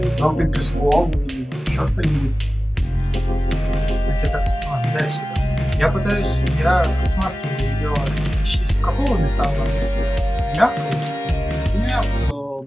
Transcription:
Already playing: A#1 C#5
0.03 snare
0.18 A#3 C4 C#4 F4, closed hi-hat
0.39 F1
0.55 snare, closed hi-hat
0.92 A#3 C4 C#4 D#4, closed hi-hat
1.13 kick
1.29 closed hi-hat
1.52 snare
1.66 C2, snare, closed hi-hat
1.87 G#1
2.03 snare, closed hi-hat
2.40 closed hi-hat
2.77 F1 G#3 F4 G4, kick, closed hi-hat, shaker
2.98 shaker
3.14 G#3 C4 F4 G4, closed hi-hat, shaker
3.34 shaker
3.51 D#5, snare, closed hi-hat, shaker
3.73 snare, shaker
3.88 G#3 C4 F4 G4, closed hi-hat, shaker
4.09 shaker
4.24 F5, kick, closed hi-hat, shaker
4.46 kick, shaker
4.61 closed hi-hat, shaker
4.84 snare, shaker
4.99 G5, snare, closed hi-hat, shaker
5.20 shaker
5.36 C2 D#5, kick, closed hi-hat, shaker
5.57 snare, shaker
5.72 F1 G4, kick, closed hi-hat, shaker
5.93 shaker
6.10 G#3 C4 F4 G4, closed hi-hat, shaker
6.32 C2, shaker
6.47 snare, closed hi-hat, shaker
6.67 shaker
6.84 G#3 C4 F4 G4, closed hi-hat, shaker
7.06 kick, shaker
7.22 closed hi-hat, shaker
7.43 snare, shaker
7.58 G#1, closed hi-hat, shaker
7.79 shaker
7.95 snare, closed hi-hat, shaker
8.06 snare, closed hi-hat
8.16 snare, closed hi-hat, shaker
8.25 snare, closed hi-hat
8.33 kick, closed hi-hat, shaker
8.54 kick, shaker
8.69 G1 G3 C#4 F4 A#4, kick, closed hi-hat, shaker
8.91 shaker
9.06 A#3 C#4 F4 G4, closed hi-hat, shaker
9.28 shaker
9.44 C#5, snare, closed hi-hat, shaker
9.65 snare, shaker
9.81 A#3 C#4 F4 G4, shaker
10.02 shaker
10.17 F5, kick, closed hi-hat, shaker
10.39 kick, shaker
10.55 F5, closed hi-hat, shaker
10.76 snare, shaker
10.91 snare, closed hi-hat, shaker
11.14 shaker
11.29 C#2 D#5, kick, closed hi-hat, shaker
11.50 snare, shaker
11.66 G1 D#4, kick, closed hi-hat, shaker
11.88 shaker
12.03 A#3 C#4 F4 G4, closed hi-hat, shaker
12.24 C#2, shaker

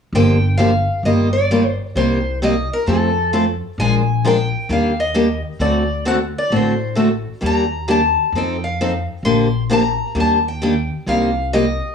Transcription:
0.13 G1 D3 F3 A#3 D4 G4 G5
0.58 D3 F3 A#3 D4 G4 F5
1.03 G1 D#3 G3 A#3 F4 G4 D#5
1.33 D5
1.51 D#3 G3 A#3 F4 G4
1.95 C2 C3 G3 A#3 D#4 G4 C5
2.42 C3 G3 A#3 D#4 G4 D#5
2.73 A#4
2.86 F2 F3 A3 C4 F4 A4
3.33 F3 A3 C4 F4 A4
3.78 A#1 F3 G#3 D4 F4 A#4 G#5
4.25 F3 G#3 D4 F4 A#4 G5
4.69 D#2 D#3 G3 A#3 D4 G4 F5
5.00 D#5
5.14 D#3 G3 A#3 D4 G4
5.60 D2 D3 A3 C4 F#4 A4 D5
6.05 D3 A3 C4 F#4 A4 F#5
6.38 D5
6.50 A1 D3 A3 C4 F#4 A4
6.56 C5
6.95 D3 A3 C4 F#4 A4
7.41 D#2 D#3 G3 A#3 D4 G4
7.46 A#5
7.88 D#3 G3 A#3 D4 G4 A5
8.33 F2 F3 C4 D#4 A4
8.38 G5
8.64 F5
8.81 F3 C4 D#4 A4
9.23 A#1 D3 F3 A#3 D4 G4 C6
9.69 D3 F3 A#3 D4 G4 A#5
10.15 D#2 D#3 G3 A#3 D4 G4
10.20 A5
10.48 G5
10.62 D#3 G3 A#3 D4 G4
11.06 C2 C3 G3 A#3 D#4 G4 F5
11.53 C3 G3 A#3 D#4 G4 D#5

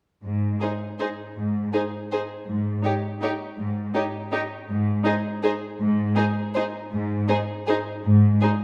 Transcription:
0.24 G#2
0.61 D#4 G#4 C5
1.00 D#4 G#4 C5
1.36 G#2
1.73 D#4 G#4 C5
2.12 D#4 G#4 C5
2.48 G#2
2.84 D#4 G4 C#5
3.22 D#4 G4 C#5
3.59 G#2
3.95 D#4 G4 C#5
4.33 D#4 G4 C#5
4.69 G#2
5.05 D#4 G#4 C5
5.43 D#4 G#4 C5
5.80 G#2
6.16 D#4 G#4 C5
6.55 D#4 G#4 C5
6.92 G#2
7.29 D#4 G#4 C5
7.67 D#4 G#4 C5
8.05 G#2
8.41 D#4 G#4 C5

